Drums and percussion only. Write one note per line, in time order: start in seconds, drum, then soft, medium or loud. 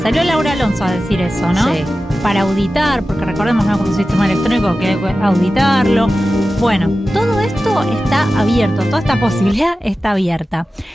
0.12 concert bass drum medium
0.12 snare medium
0.62 concert bass drum medium
0.87 snare soft
1.11 concert bass drum medium
1.37 snare soft
1.60 concert bass drum medium
1.60 snare medium
1.73 snare soft
1.85 snare medium
2.10 concert bass drum medium
2.10 snare medium
2.59 concert bass drum medium
2.84 snare medium
3.09 concert bass drum medium
3.09 crash soft
3.35 snare soft
3.59 concert bass drum medium
3.59 snare medium
3.73 snare soft
3.85 snare medium
4.09 concert bass drum medium
4.09 snare medium
4.59 concert bass drum medium
4.84 snare soft
5.09 concert bass drum medium
5.34 snare soft
5.59 concert bass drum medium
5.59 snare medium
5.71 snare medium
5.83 snare medium
6.08 concert bass drum medium
6.08 snare medium
6.57 concert bass drum medium
6.57 snare medium
7.07 concert bass drum medium
7.07 crash soft
7.32 snare soft
7.56 concert bass drum medium
7.56 snare medium
7.69 snare medium
7.81 snare soft
8.05 concert bass drum medium
8.05 snare medium
8.55 concert bass drum medium
8.80 snare medium
9.05 concert bass drum medium
9.30 snare soft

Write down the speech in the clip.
Salió Laura Alonso a decir eso, ¿no? Sí. Para auditar, porque recordemos, ¿no? Como un sistema electrónico que hay que auditarlo. Bueno, todo esto está abierto, toda esta posibilidad está abierta.